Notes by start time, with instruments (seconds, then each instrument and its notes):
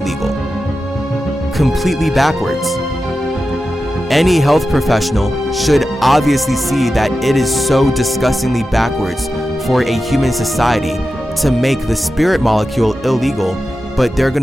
Already playing: trombone section F3 G#3, string section G#3 F4 C#5 G#5, french horn section C#4, violin section C#5, trumpet section C#5
0.06 cello section C#2, double bass section C#2, viola section G#3 C#4
0.20 cello section C#2, viola section G#3 C#4, taiko
0.35 cello section C#2, double bass section C#2, viola section G#3 C#4, french horn section C4, violin section C5, taiko low-mid
0.50 cello section C#2, viola section G#3 C#4, taiko low-mid
0.65 cello section C#2, double bass section C#2, viola section G#3 C#4, french horn section C#4, violin section C#5, taiko low-mid
0.80 taiko low-mid
0.95 cello section C#2, double bass section C#2, viola section G#3 C#4, taiko mid
1.09 cello section C#2, viola section G#3 C#4, taiko mid
1.25 cello section C#2, double bass section C#2, viola section G#3 C#4, taiko high
1.40 cello section C#2, viola section G#3 C#4, taiko low
1.55 double bass section F1, cello section F2, timpani F2, viola section F3 C4, trombone section F3 C4, string section C4 F4 C5 F5, french horn section G#4, trumpet section C5, violin section G#5, taiko
1.70 cello section F2, viola section F3 C4
1.85 double bass section F1, cello section F2, viola section F3 C4
2.00 cello section F2, viola section F3 C4, taiko
2.15 double bass section F1, cello section F2, viola section F3 C4, french horn section A#4, violin section A#5
2.29 cello section F2, viola section F3 C4
2.44 double bass section F1, cello section F2, viola section F3 C4, french horn section C5, violin section C6
2.60 cello section F2, viola section F3 C4
2.75 double bass section F1, cello section F2, viola section F3 C4
2.89 cello section F2, viola section F3 C4, taiko
3.03 double bass section F1, cello section F2, french horn section G4, violin section G5
3.08 viola section F3 C4
3.19 cello section F2, viola section F3 C4
3.33 double bass section F1, cello section F2, viola section F3 C4, french horn section G#4, violin section G#5, taiko
3.49 cello section F2, viola section F3 C4
3.65 double bass section F1, cello section F2, viola section F3 C4
3.80 cello section F2, viola section F3 C4, taiko
3.95 double bass section F1, cello section F2, viola section F3 C4
4.09 cello section F2, viola section F3 C4
4.24 double bass section F1, cello section F2, viola section F3 C4, taiko
4.54 double bass section F1, cello section F2, viola section F3 C4
4.69 cello section F2, viola section F3 C4, taiko
4.84 double bass section F1, cello section F2, viola section F3 C4
4.99 cello section F2, viola section F3 C4
5.14 cello section C2, double bass section C2, viola section E3 C4, string section C4 G4 C5 E5, french horn section G4, trumpet section C5, violin section G5, taiko
5.28 cello section C2, viola section E3 C4
5.43 cello section C2, double bass section C2, viola section E3 C4
5.58 cello section C2, viola section E3 C4, taiko
5.72 double bass section C2, cello section C2, viola section E3 C4, french horn section A#4, violin section A#5
5.89 cello section C2, viola section E3 C4
6.02 double bass section C2, cello section C2, trombone section E3, viola section E3 C4, french horn section C5, violin section C6
6.19 cello section C2, viola section E3 C4
6.33 double bass section C2, cello section C2, viola section E3 C4
6.48 cello section C2, viola section E3 C4, taiko
6.63 cello section C2, double bass section C2, viola section E3 C4, french horn section F4, violin section F5
6.79 cello section C2, viola section E3 C4
6.93 double bass section C2, cello section C2, viola section E3 C4, french horn section G4, violin section G5, taiko
7.09 cello section C2, viola section E3 C4
7.23 double bass section C2, cello section C2, viola section E3 C4
7.38 cello section C2, viola section E3 C4, taiko
7.53 double bass section C2, cello section C2, viola section E3 C4
7.69 cello section C2, viola section E3 C4
7.83 double bass section C2, cello section C2, viola section E3 C4, taiko
8.13 double bass section C2, cello section C2, viola section E3 C4
8.28 cello section C2, viola section E3 C4, taiko
8.43 cello section C2, double bass section C2, viola section E3 C4
8.58 cello section C2, viola section E3 C4
8.73 double bass section D#2, cello section D#2, trombone section D#3 A#3, viola section G3 A#3, string section D#4 G4 A#4 D#5, french horn section G4, trumpet section D#5, violin section G5, taiko
8.88 cello section D#2, viola section G3 A#3
9.03 cello section D#2, double bass section D#2, viola section G3 A#3
9.17 cello section D#2, viola section G3 A#3, taiko
9.33 cello section D#2, double bass section D#2, viola section G3 A#3
9.48 cello section D#2, viola section G3 A#3
9.62 cello section D#2, double bass section D#2, viola section G3 A#3, french horn section F4, violin section F5
9.78 cello section D#2, viola section G3 A#3
9.93 cello section D#2, double bass section D#2, viola section G3 A#3
10.08 cello section D#2, viola section G3 A#3, taiko
10.23 cello section D#2, double bass section D#2, viola section G3 A#3
10.37 cello section D#2, viola section G3 A#3
10.51 cello section D#2, double bass section D#2, viola section G3 A#3, french horn section D#4, violin section D#5, taiko
10.68 cello section D#2, viola section G3 A#3
10.82 double bass section D#2, cello section D#2, viola section G3 A#3
10.98 cello section D#2, viola section G3 A#3, taiko
11.12 cello section D#2, double bass section D#2, viola section G3 A#3, french horn section C#4, violin section C#5
11.27 cello section D#2, viola section G3 A#3
11.42 double bass section D#2, cello section D#2, viola section G3 A#3, french horn section D#4, violin section D#5, taiko
11.73 cello section D#2, double bass section D#2, viola section G3 A#3
11.87 cello section D#2, viola section G3 A#3, taiko
12.02 cello section D#2, double bass section D#2, viola section G3 A#3, french horn section A#3, violin section A#4
12.17 cello section D#2, viola section G3 A#3
12.32 cello section C#2, double bass section C#2, trombone section F3 G#3, viola section G#3 C#4, string section C#4 G#4 C#5 F5, french horn section C#4, violin section C#5, trumpet section C#5, taiko
12.48 cello section C#2, viola section G#3 C#4
12.62 cello section C#2, double bass section C#2, viola section G#3 C#4
12.77 cello section C#2, viola section G#3 C#4, taiko
12.91 cello section C#2, double bass section C#2, viola section G#3 C#4, french horn section D#4, violin section D#5
13.08 cello section C#2, viola section G#3 C#4
13.22 cello section C#2, double bass section C#2, viola section G#3 C#4, french horn section F4, violin section F5
13.38 cello section C#2, viola section G#3 C#4
13.53 cello section C#2, double bass section C#2, viola section G#3 C#4
13.67 cello section C#2, viola section G#3 C#4, taiko
13.82 cello section C#2, double bass section C#2, viola section G#3 C#4
13.98 cello section C#2, viola section G#3 C#4
14.12 double bass section F1, cello section F2, viola section G#3 C4, string section F4 C5, french horn section F4, trumpet section C5, violin section F5, taiko
14.28 cello section F2, viola section G#3 C4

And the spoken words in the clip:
legal. Completely backwards any health professional should obviously see that it is so disgustingly backwards for a human society to make the spirit molecule illegal, but they're going